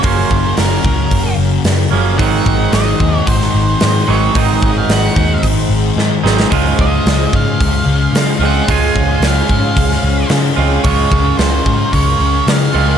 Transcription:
Already playing: analog synth pad C#4 F#4 A#4
0.02 picked electric bass F#1, clean electric guitar F#2 C#3 A#3 C#4, lead electric guitar C5, kick, open hi-hat
0.07 distorted electric guitar F#3
0.31 picked electric bass F#1, kick
0.57 picked electric bass F#1, lead electric guitar A#4, snare, open hi-hat
0.84 picked electric bass C#2, kick
1.11 picked electric bass F#1, kick, open hi-hat
1.37 picked electric bass F#1
1.64 picked electric bass F#2, snare, open hi-hat
1.91 picked electric bass F#1, clean electric guitar F#2 C#3 F3 A#3 C#4, distorted electric guitar F#3
2.18 picked electric bass G#1, clean electric guitar G#2 D#3 F#3 C4 D#4, analog synth pad D#4 G#4 C5 F#5, lead electric guitar F#5, kick, open hi-hat
2.22 distorted electric guitar G#3
2.46 picked electric bass G#1, kick
2.72 picked electric bass G#1, lead electric guitar D#5, snare, open hi-hat
3.00 picked electric bass D#2, kick
3.18 lead electric guitar C#5
3.27 picked electric bass G#1, lead electric guitar C5, kick, open hi-hat
3.41 snare
3.54 picked electric bass G#1
3.80 picked electric bass G#2, snare, open hi-hat
4.07 picked electric bass G#1, clean electric guitar G#2 D#3 F#3 C4 D#4, distorted electric guitar G#3, lead electric guitar C#5
4.34 picked electric bass G#1, clean electric guitar G#2 D#3 F#3 C4 D#4, distorted electric guitar G#3, lead electric guitar D#5, kick, open hi-hat
4.63 picked electric bass G#1, kick
4.78 lead electric guitar F5
4.88 picked electric bass G#1, lead electric guitar F#5, snare, open hi-hat
5.16 picked electric bass D#2, kick
5.43 picked electric bass G#1, kick, open hi-hat
5.69 picked electric bass G#1
5.97 picked electric bass G#2, snare
6.24 picked electric bass G#1, clean electric guitar G#2 D#3 F#3 C4 D#4, distorted electric guitar G#3, snare
6.40 snare
6.50 picked electric bass C#2, clean electric guitar C#3 G#3 F4, analog synth pad C#4 F5, distorted electric guitar C#4, kick, open hi-hat
6.79 picked electric bass C#2, lead electric guitar D#5, kick
7.06 picked electric bass C#2, snare, open hi-hat
7.33 picked electric bass G#2, lead electric guitar F5, kick
7.61 picked electric bass C#2, kick, open hi-hat
7.86 picked electric bass C#2
8.13 picked electric bass C#3, snare, open hi-hat
8.39 picked electric bass C#2, clean electric guitar G#3 C4 F4, distorted electric guitar C#4
8.44 clean electric guitar C#3, lead electric guitar F#5
8.68 picked electric bass C#2, clean electric guitar C#3 G#3 F4, distorted electric guitar C#4, lead electric guitar G#5, kick, open hi-hat
8.95 picked electric bass C#2, kick
9.20 picked electric bass C#2, snare, open hi-hat
9.27 lead electric guitar F5
9.49 picked electric bass G#2, kick
9.76 picked electric bass C#2, kick, open hi-hat
9.91 snare
10.03 picked electric bass C#2
10.29 picked electric bass C#3, snare, open hi-hat
10.56 picked electric bass C#2, clean electric guitar C#3 G#3 C4 F4, distorted electric guitar C#4
10.83 picked electric bass C#2, clean electric guitar C#3 G#3 F4, analog synth pad A#4, lead electric guitar C#5, kick, open hi-hat
10.87 distorted electric guitar C#4
11.11 picked electric bass C#2, kick
11.38 picked electric bass C#2, lead electric guitar C5, snare, open hi-hat
11.66 picked electric bass G#2, kick
11.93 picked electric bass C#2, lead electric guitar C#5, kick, open hi-hat
12.20 picked electric bass C#2
12.47 picked electric bass C#3, lead electric guitar F5, snare, open hi-hat
12.73 picked electric bass C#2, clean electric guitar C#3 G#3 C4 F4, distorted electric guitar C#4

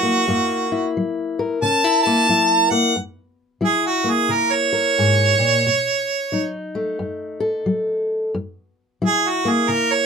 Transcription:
Already playing: steel-string acoustic guitar F#3 E4 A#4, harmonica F#4
0.03 steel-string acoustic guitar A#3
0.28 steel-string acoustic guitar F#2 A#3 E4
0.72 steel-string acoustic guitar E4
0.97 steel-string acoustic guitar F#3
1.39 steel-string acoustic guitar A#4
1.62 steel-string acoustic guitar C#3 C#4, harmonica A5
1.84 steel-string acoustic guitar E4
2.03 steel-string acoustic guitar A#3, harmonica A5
2.29 steel-string acoustic guitar F#3 E4
2.70 steel-string acoustic guitar A#3, harmonica F#5
2.96 steel-string acoustic guitar F#2
3.61 steel-string acoustic guitar F#3 E4, harmonica G#4
3.86 harmonica F#4
4.04 steel-string acoustic guitar A#3
4.10 harmonica G#4
4.29 steel-string acoustic guitar C#3, harmonica A#4
4.52 harmonica C#5
4.73 steel-string acoustic guitar A#4
4.98 steel-string acoustic guitar G#2
5.39 steel-string acoustic guitar A#2
5.66 steel-string acoustic guitar B2
6.32 steel-string acoustic guitar F#3 D#4
6.75 steel-string acoustic guitar A3
6.99 steel-string acoustic guitar F#2
7.40 steel-string acoustic guitar A4
7.66 steel-string acoustic guitar F#3
8.34 steel-string acoustic guitar F#2
9.02 steel-string acoustic guitar F#3 E4
9.06 harmonica G#4
9.28 harmonica F#4
9.45 steel-string acoustic guitar A#3
9.49 harmonica G#4
9.68 steel-string acoustic guitar C#3, harmonica A#4
9.92 harmonica C#5

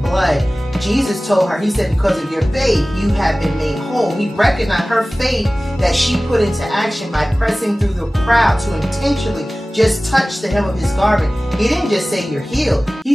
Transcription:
Already playing: fingered electric bass B1, saxophone section F#3 D#4 B4, string section B4 F#5 A5 D#6
0.04 grand piano D#3 A3 B3 F#4, tenor saxophone C#4, kick, closed hi-hat, shaker
0.24 shaker
0.40 tenor saxophone B3, kick, closed hi-hat, shaker
0.58 shaker
0.73 snare, closed hi-hat, shaker
0.92 shaker
1.05 grand piano D#3 A3 B3 F#4, closed hi-hat, shaker
1.26 shaker
1.40 closed hi-hat, shaker
1.59 shaker
1.75 fingered electric bass B1, closed hi-hat, shaker
1.92 kick, shaker
2.08 tenor saxophone D#4, snare, closed hi-hat, shaker
2.26 shaker
2.41 fingered electric bass F#1, grand piano E3 A3 C#4 F#4, saxophone section E3 F#3 A4, string section C#5 E6, kick, closed hi-hat
2.60 shaker
2.74 grand piano E3 A3 C#4 F#4, tenor saxophone D#4, kick, closed hi-hat, shaker
2.94 shaker
3.08 tenor saxophone C#4, kick, closed hi-hat, shaker
3.28 shaker
3.42 snare, closed hi-hat, shaker
3.61 shaker
3.74 grand piano E3 A3 C#4 F#4, closed hi-hat, shaker
3.96 shaker
4.10 closed hi-hat, shaker
4.29 shaker
4.44 fingered electric bass F#1, grand piano E3 A3 C#4 F#4, kick, closed hi-hat, shaker
4.63 shaker
4.78 snare, closed hi-hat, shaker
4.96 shaker
5.11 fingered electric bass D#1, closed hi-hat
5.30 shaker
5.44 fingered electric bass E1, grand piano E3 B3 C#4 G#4, saxophone section E3 C#4 G#4, tenor saxophone C#4, string section G#5 B5, kick, closed hi-hat, shaker
5.64 shaker
5.78 tenor saxophone B3, kick, closed hi-hat, shaker
5.98 shaker
6.13 snare, closed hi-hat, shaker
6.31 shaker
6.46 grand piano E3 B3 C#4 G#4, closed hi-hat, shaker
6.66 shaker
6.80 closed hi-hat, shaker
6.99 shaker
7.14 fingered electric bass F#1, closed hi-hat
7.32 kick, shaker
7.46 tenor saxophone D#4, snare, closed hi-hat, shaker
7.66 shaker
7.81 fingered electric bass F1, kick, closed hi-hat, shaker
7.99 shaker
8.12 fingered electric bass F#1, saxophone section E3 F#3 A4, tenor saxophone D#4, string section C#5 F#5 A5 E6, kick, closed hi-hat, shaker
8.17 grand piano E3 A3 C#4 F#4
8.33 shaker
8.47 tenor saxophone C#4, kick, closed hi-hat, shaker
8.67 shaker
8.82 snare, closed hi-hat, shaker
9.01 shaker
9.15 grand piano E3 A3 C#4 F#4, closed hi-hat, shaker
9.35 shaker
9.49 closed hi-hat, shaker
9.68 shaker
9.83 fingered electric bass A1, grand piano E3 A3 C#4 F#4, kick, closed hi-hat, shaker
10.02 shaker
10.17 snare, closed hi-hat, shaker
10.35 shaker
10.50 fingered electric bass B1, grand piano D#3 A3 B3 F#4, saxophone section F#3 D#4 B4, string section B4 D#6, closed hi-hat
10.69 shaker
10.82 grand piano D#3 A3 B3 F#4, tenor saxophone C#4, kick, closed hi-hat, shaker
11.03 shaker
11.18 tenor saxophone B3, kick, closed hi-hat, shaker
11.36 shaker
11.51 snare, closed hi-hat, shaker
11.71 shaker
11.84 grand piano D#3 A3 B3 F#4, closed hi-hat, shaker
12.05 shaker
12.19 closed hi-hat, shaker
12.38 shaker
12.53 fingered electric bass B1, closed hi-hat, shaker
12.71 kick, shaker
12.86 tenor saxophone D#4, snare, closed hi-hat, shaker

